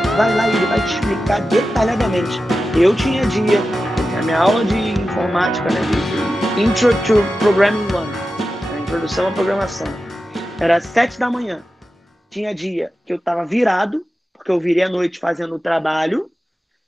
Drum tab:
CC |----------------|----------------|----------------|x---------------|
HH |x-xxx-x-x-x-x-o-|xxx-x-x-x-x-x-x-|xxxxx-x---------|-xx-x-x-x-x-x-o-|
SD |----o-------o---|----oo-o----o---|----o--o------oo|----oo------o---|
BD |o-----o-o-o---o-|o-----o-o-o-----|o-----o-o-------|o-----o-o-o-----|

CC |----------------|----------------|----------------|
HH |x-xxx-x-x-x-x-x-|x-x-x-x-x-x-x-x-|xxx-x-x---------|
SD |----oo------o---|----oo-o----o---|----o---oooooooo|
BD |o-----o-o-o---o-|o-----o-o-o-----|o-----o-o-------|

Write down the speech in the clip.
Vai lá e ele vai te explicar detalhadamente. Eu tinha dia, a minha aula de informática, né, de, de Intro to Programming One, a introdução à programação, era sete da manhã. Tinha dia que eu estava virado, porque eu virei à noite fazendo o trabalho,